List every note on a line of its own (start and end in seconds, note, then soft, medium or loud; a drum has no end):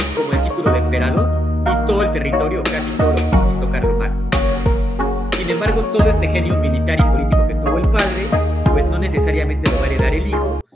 0.00 0.13 C#2 medium
0.00 0.66 C#3 medium
0.00 0.73 G#3 medium
0.00 0.31 D#4 medium
0.00 0.66 F4 medium
0.17 0.26 A#4 medium
0.32 0.49 C2 medium
0.32 0.63 C#4 medium
0.32 1.32 D#4 medium
0.32 0.63 D#4 medium
0.32 0.64 F4 medium
0.50 0.60 C#5 medium
0.66 1.13 D#2 loud
0.66 3.32 D#3 medium
0.66 1.58 A#3 loud
0.66 1.58 D#4 medium
0.66 1.59 F#4 loud
0.66 2.32 F#4 medium
0.66 0.77 D#5 loud
0.99 1.66 A#3 medium
1.17 1.67 D#2 loud
1.17 1.37 D#5 medium
1.33 1.98 D#4 medium
1.66 2.95 A#1 medium
1.66 1.97 A#3 medium
1.66 2.66 A#3 medium
1.66 1.97 D#4 medium
1.66 1.97 F#4 medium
1.66 1.86 F5 medium
1.99 2.98 D#4 medium
1.99 2.10 D#5 medium
2.32 2.54 A#3 medium
2.32 2.54 D#4 medium
2.32 3.33 F#4 medium
2.32 2.54 F#4 medium
2.32 2.43 C#5 medium
2.65 3.66 A#3 medium
2.65 finger snap medium
2.65 snare loud
2.99 3.30 D#2 medium
2.99 3.30 A#3 medium
2.99 3.30 D#4 medium
2.99 3.30 F#4 medium
2.99 3.10 D#5 medium
3.17 snare medium
3.32 3.80 F#1 loud
3.32 5.99 F#3 medium
3.32 4.25 A#3 medium
3.32 4.25 C#4 medium
3.32 4.25 F#4 loud
3.32 4.98 F#4 medium
3.32 3.43 A#4 loud
3.32 kick loud
3.66 4.32 A#3 medium
3.83 4.29 F#1 medium
3.83 4.04 A#4 medium
4.00 4.65 C#4 medium
4.32 5.46 F#1 loud
4.32 4.63 A#3 medium
4.32 5.32 A#3 medium
4.32 4.63 C#4 medium
4.32 4.64 F#4 medium
4.32 4.53 C#5 medium
4.32 finger snap medium
4.32 kick loud
4.32 snare loud
4.66 5.65 C#4 medium
4.66 4.77 A#4 medium
4.66 kick medium
4.99 5.20 A#3 medium
4.99 5.21 C#4 medium
4.99 5.99 F#4 medium
4.99 5.21 F#4 medium
4.99 5.10 G#4 medium
5.32 6.32 A#3 medium
5.32 finger snap medium
5.32 snare loud
5.50 5.59 A#4 medium
5.66 5.82 F1 medium
5.66 5.97 A#3 medium
5.66 5.97 C#4 medium
5.66 6.06 C#4 medium
5.66 5.97 F#4 medium
5.83 5.93 C#5 medium
5.99 6.46 D#2 loud
5.99 8.69 D#3 medium
5.99 6.92 A#3 medium
5.99 6.92 D#4 medium
5.99 6.92 G#4 loud
5.99 7.66 G#4 medium
5.99 6.10 D#5 loud
5.99 kick loud
6.33 6.98 A#3 medium
6.50 6.95 D#2 loud
6.50 6.70 D#5 medium
6.66 7.32 D#4 medium
6.99 8.29 A#1 loud
6.99 7.30 A#3 medium
6.99 7.98 A#3 medium
6.99 7.30 D#4 medium
6.99 7.30 G#4 medium
6.99 7.19 F5 medium
6.99 kick loud
7.32 8.32 D#4 medium
7.32 7.43 D#5 medium
7.32 kick medium
7.66 7.87 A#3 medium
7.66 7.87 D#4 medium
7.66 7.87 G#4 medium
7.66 8.66 G#4 medium
7.66 7.76 C#5 medium
7.84 kick medium
7.99 8.73 A#3 medium
7.99 finger snap medium
7.99 snare loud
8.32 8.63 D#2 medium
8.32 8.63 A#3 medium
8.32 8.63 D#4 medium
8.32 9.32 D#4 medium
8.32 8.64 G#4 medium
8.32 8.43 D#5 medium
8.66 9.13 C#2 loud
8.66 10.61 C#3 medium
8.66 9.58 C#4 medium
8.66 9.58 D#4 medium
8.66 9.59 F4 loud
8.66 10.31 F4 medium
8.66 8.76 G#4 loud
8.66 kick loud
8.99 9.65 G#3 medium
9.17 9.62 C#2 loud
9.17 9.37 G#4 medium
9.33 9.99 D#4 medium
9.66 10.61 C#2 medium
9.66 10.61 G#3 medium
9.66 9.97 C#4 medium
9.66 9.97 D#4 medium
9.66 9.97 F4 medium
9.66 9.86 C#5 medium
9.66 finger snap medium
9.66 kick loud
9.66 snare loud
9.99 10.61 D#4 medium
9.99 10.10 A#4 medium
9.99 kick medium
10.32 10.54 C#4 medium
10.32 10.54 D#4 medium
10.32 10.61 F4 medium
10.32 10.54 F4 medium
10.32 10.43 G#4 medium